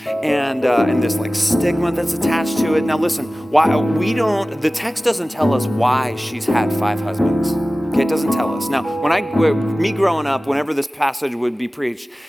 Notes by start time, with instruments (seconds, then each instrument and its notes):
0.06 felt piano C#5 E5
0.28 felt piano A4 C#5
0.62 felt piano G#4 B4
0.77 felt piano G#2 F#3 C4 D#4 E4
1.50 felt piano D2 F3 A3 C4 E4
2.21 felt piano G#3 B3 C#4 E4
2.56 felt piano G#3 B3 C#4 E4
3.64 felt piano A2 G#3 B3 C#4 E4
5.41 felt piano A2 G#3 B3 C#4 F#4
6.48 felt piano G#2 F#3 C4 D#4 E4
7.19 felt piano D2 F3 A3 C4 E4
7.93 felt piano G#3 B3 C#4 E4
8.26 felt piano G#3 B3 C#4 E4, celesta E5 C#6
8.48 celesta B5
8.84 celesta B4 G#5
9.33 felt piano A2 G#3 B3 C#4 E4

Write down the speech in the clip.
and, uh, and this like stigma that's attached to it. Now, listen, why we don't, the text doesn't tell us why she's had five husbands. Okay, it doesn't tell us. Now, when I, me growing up, whenever this passage would be preached,